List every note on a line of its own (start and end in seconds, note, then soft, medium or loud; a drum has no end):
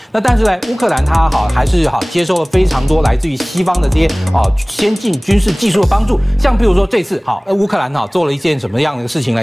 0.28 0.36 F#1 loud
0.28 kick loud
0.28 closed hi-hat loud
0.45 closed hi-hat medium
0.63 snare loud
0.63 closed hi-hat loud
0.80 cross-stick soft
0.80 closed hi-hat medium
0.89 closed hi-hat soft
0.97 1.13 C#2 medium
0.97 closed hi-hat loud
1.06 closed hi-hat soft
1.15 1.30 F#1 loud
1.15 kick loud
1.15 closed hi-hat medium
1.32 1.60 B1 medium
1.32 snare loud
1.32 closed hi-hat loud
1.49 cross-stick medium
1.49 closed hi-hat medium
1.58 1.66 F#1 medium
1.67 1.75 A1 loud
1.67 kick loud
1.67 closed hi-hat medium
1.84 closed hi-hat medium
2.01 snare loud
2.01 closed hi-hat loud
2.19 closed hi-hat medium
2.28 closed hi-hat soft
2.36 closed hi-hat medium
2.45 closed hi-hat soft
2.53 2.69 A1 medium
2.53 kick loud
2.53 closed hi-hat medium
2.71 3.04 E1 loud
2.71 snare loud
2.71 closed hi-hat loud
2.88 closed hi-hat medium
3.05 3.13 C#2 loud
3.05 kick loud
3.05 closed hi-hat medium
3.23 closed hi-hat medium
3.40 snare loud
3.40 closed hi-hat medium
3.57 cross-stick soft
3.57 closed hi-hat medium
3.66 closed hi-hat soft
3.75 3.90 G#1 medium
3.75 closed hi-hat medium
3.84 closed hi-hat soft
3.92 4.08 C#2 loud
3.92 kick loud
3.92 closed hi-hat medium
4.09 4.37 F#2 medium
4.09 snare loud
4.09 closed hi-hat medium
4.27 cross-stick soft
4.27 closed hi-hat medium
4.36 4.43 C#2 loud
4.44 kick loud
4.44 closed hi-hat medium
4.61 closed hi-hat medium
4.79 snare loud
4.79 closed hi-hat medium
4.96 closed hi-hat medium
5.05 closed hi-hat soft
5.13 closed hi-hat medium
5.22 closed hi-hat soft
5.31 kick loud
5.31 closed hi-hat medium
5.48 snare loud
5.48 closed hi-hat medium
5.57 closed hi-hat soft
5.66 closed hi-hat medium
5.74 cross-stick medium
5.83 6.83 F#1 loud
5.83 kick loud
5.83 open hi-hat loud